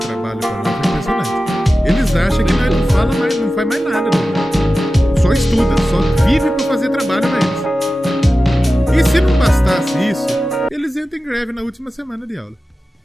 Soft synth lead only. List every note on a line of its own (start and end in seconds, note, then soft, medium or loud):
1.67 2.10 D#5 medium
2.08 2.51 C#5 medium
2.49 2.92 B4 medium
2.90 4.13 A#4 loud
4.14 4.97 A#4 medium
4.96 5.38 C#5 loud
5.37 6.21 A#4 loud
6.19 7.42 C#5 loud
7.44 8.21 C#5 loud
8.26 8.68 F5 loud
8.66 9.50 D#5 loud
9.49 9.89 C#5 loud
9.90 10.69 C#5 loud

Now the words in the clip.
trabalho pra nós foi impressionante. Eles acham que nós não pouco. fala mais, não faz mais nada da vida. Só estuda, só vive pra fazer trabalho pra eles. É. E se não bastasse isso, eles entram em greve na última semana de aula.